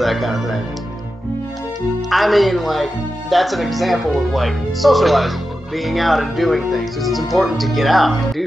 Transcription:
0.05 double bass section A#1, cello section A#2, viola section F3 D4, violin section F4 A#4 D5
0.65 cello section D3
0.85 cello section C3
1.04 cello section A#2
1.24 double bass section A#1, cello section A#2, viola section C#4
1.42 violin section F5 A#5
1.63 viola section A#4
1.80 double bass section A#1, cello section A#2, viola section F#4
2.00 violin section F5 A#5
2.19 viola section F4
2.37 double bass section A#1, cello section A#2, viola section F#4, violin section F#5 A#5
2.56 viola section F4, violin section F#5 A#5
2.94 double bass section A#1, cello section A#2, viola section D#4
3.12 violin section F#5 A#5
3.50 double bass section A#1, cello section A#2, viola section C#4, violin section C#5 F5 A#5
3.78 violin section G#5
3.89 viola section A#4
4.07 double bass section D#2, cello section D#2, viola section F#4, violin section C5 F#5
4.26 viola section G#4
4.64 double bass section F1, cello section F2, viola section A4, violin section C5 F5
5.21 violin section C#5
5.42 violin section C5
5.62 violin section C#5
5.80 double bass section A#1, cello section A#2, viola section C#4, violin section A#4 F5 A#5
5.99 violin section C#5 F5 A#5
6.18 viola section A#4, violin section A#4 F5 A#5
6.36 double bass section A#1, viola section F#4, violin section C#5 F5 A#5
6.56 violin section A#4 F5 A#5
6.76 viola section F4, violin section C#5 F5 A#5
6.92 double bass section A#1, cello section A#2, viola section F#4, violin section D#5 F#5 D#6
7.12 viola section F4, violin section D#5 F#5 A#5
7.31 violin section D#5 F#5 D#6
7.49 double bass section A#1, cello section A#2, viola section D#4, violin section D#5 F#5 A#5
7.69 violin section D#5 F#5 D#6
7.88 violin section D#5 F#5 A#5
8.06 double bass section A#1, cello section A#2, viola section C#4, violin section A#4 F5 C#6
8.25 violin section C#5 A#5

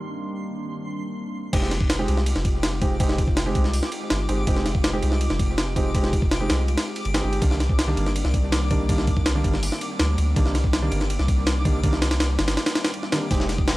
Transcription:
Already playing: grand piano D#3 G3 A#3 D4, ambient pad D#3 G3 A#3 C4 D4, synth texture C6
1.53 sub bass F1, grand piano G#3 C4 D#4 G4, ambient pad G#3 C4 D#4 F4 G4, synth texture D6, kick, crash, ride
1.62 snare
1.71 snare, ride
1.81 ambient pad G#3 C4 D#4 F4 G4, kick
1.90 snare, ride
1.99 grand piano G#3 C4 D#4 G4
2.08 sub bass C2, ride
2.17 snare
2.26 ride
2.36 sub bass F1, snare
2.45 ambient pad G#3 C4 D#4 F4 G4, kick, ride
2.63 snare, ride
2.81 ambient pad G#3 C4 D#4 F4 G4, grand piano G#3 C4 D#4 G4, kick, ride
3.00 ambient pad G#3 C4 D#4 F4 G4, grand piano G#3 C4 D#4 G4, kick, ride
3.09 snare
3.18 kick, ride
3.27 ambient pad G#3 C4 D#4 F4 G4, kick
3.37 snare, ride
3.46 grand piano G#3 C4 D#4 G4
3.55 sub bass C2, kick, ride
3.64 snare
3.73 open hi-hat
3.83 snare
3.92 ambient pad G#3 C4 D#4 F4 G4, ride
4.10 sub bass G1, snare, ride
4.29 sub bass G1, ambient pad G#3 C4 D#4 F4 G4, grand piano G#3 C4 D#4 G4, ride
4.47 sub bass F1, ambient pad G#3 C4 D#4 F4 G4, grand piano G#3 C4 D#4 G4, kick, ride
4.56 snare
4.66 snare, ride
4.75 ambient pad G#3 C4 D#4 F4 G4, kick
4.84 snare, ride
4.93 grand piano G#3 C4 D#4 G4
5.02 sub bass C2, ride
5.12 snare
5.21 ride
5.30 sub bass F1, snare
5.39 ambient pad G#3 C4 D#4 F4 G4, kick, ride
5.58 snare, ride
5.76 grand piano G#3 C4 D#4 G4, ambient pad G#3 C4 D#4 F4 G4, kick, ride
5.94 grand piano G#3 C4 D#4 G4, ambient pad G#3 C4 D#4 F4 G4, kick, ride
6.04 snare
6.13 kick, ride
6.22 ambient pad G#3 C4 D#4 F4 G4, kick
6.31 snare, ride
6.40 grand piano G#3 C4 D#4 G4
6.50 sub bass C2, snare, ride
6.68 ride
6.77 snare, ride
6.96 ride
7.05 sub bass G1, ride
7.14 grand piano G#3 C4 D#4 G4, snare, ride
7.23 sub bass G1, grand piano G#3 C4 D#4 G4
7.33 ride
7.42 sub bass C2, grand piano D#3 G3 A#3 D4, ambient pad D#3 G3 A#3 C4 D4, kick, ride
7.51 snare
7.60 snare, ride
7.69 ambient pad D#3 G3 A#3 C4 D4, kick
7.79 snare, ride
7.88 grand piano D#3 G3 A#3 D4
7.97 sub bass G1, ride
8.06 snare
8.16 ride
8.25 sub bass C2, snare
8.34 ambient pad D#3 G3 A#3 C4 D4, kick, ride
8.52 snare, ride
8.70 ambient pad D#3 G3 A#3 C4 D4, grand piano D#3 G3 A#3 D4, kick, ride
8.89 ambient pad D#3 G3 A#3 C4 D4, grand piano D#3 G3 A#3 D4, kick, ride
8.98 snare
9.07 kick, ride
9.17 ambient pad D#3 G3 A#3 C4 D4, kick
9.26 snare, ride
9.35 grand piano D#3 G3 A#3 D4
9.44 sub bass G1, kick, ride
9.54 snare
9.63 open hi-hat
9.72 snare
9.81 ambient pad D#3 G3 A#3 C4 D4, ride
9.99 sub bass D2, snare, ride
10.17 sub bass D2, ambient pad D#3 G3 A#3 C4 D4, ride
10.36 sub bass C2, grand piano D#3 G3 A#3 D4, ambient pad D#3 G3 A#3 C4 D4, kick, ride
10.46 snare
10.55 snare, ride
10.64 ambient pad D#3 G3 A#3 C4 D4, kick
10.73 snare, ride
10.82 grand piano D#3 G3 A#3 D4
10.92 sub bass G1, ride
11.01 snare
11.10 ride
11.19 sub bass C2, snare
11.28 ambient pad D#3 G3 A#3 C4 D4, kick, ride
11.47 snare, ride
11.65 grand piano D#3 G3 A#3 D4, ambient pad D#3 G3 A#3 C4 D4, kick, ride
11.83 ambient pad D#3 G3 A#3 C4 D4, grand piano D#3 G3 A#3 D4, kick, ride
11.93 snare
12.02 snare, ride
12.11 ambient pad D#3 G3 A#3 C4 D4, snare, ride
12.20 snare, ride
12.39 sub bass G1, snare, ride
12.48 snare, ride
12.57 snare, ride
12.66 snare, ride
12.75 ambient pad D#3 G3 A#3 C4 D4, snare, ride
12.84 snare, ride
12.94 ride
13.03 snare
13.12 grand piano D#3 G3 A#3 D4, ambient pad D#3 G3 A#3 C4 D4, snare, ride
13.31 sub bass F1, grand piano G#3 C4 D#4 G4, ambient pad G#3 C4 D#4 F4 G4, synth texture D#6, kick, closed hi-hat, ride
13.40 snare
13.49 snare, closed hi-hat, ride
13.58 ambient pad G#3 C4 D#4 F4 G4, kick
13.68 snare, closed hi-hat, ride

